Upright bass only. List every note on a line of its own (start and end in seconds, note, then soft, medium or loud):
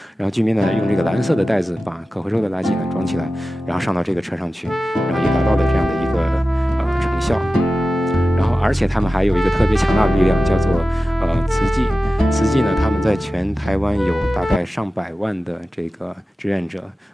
5.24 5.79 C2 medium
5.82 7.23 C2 medium
7.27 7.81 F1 medium
8.14 9.55 F1 medium
9.59 10.42 E1 medium
10.46 12.15 E1 medium
12.19 12.73 D2 medium
12.77 14.18 D2 medium
14.21 14.48 B1 medium
14.50 14.57 C2 medium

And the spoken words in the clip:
然后居民呢用这个蓝色的袋子把可回收的垃圾呢装起来，然后上到这个车上去，然后也达到了这样的一个呃成效。然后而且他们还有一个特别强大的力量，叫做呃慈济。慈济呢，他们在全台湾有大概上百万的这个志愿者，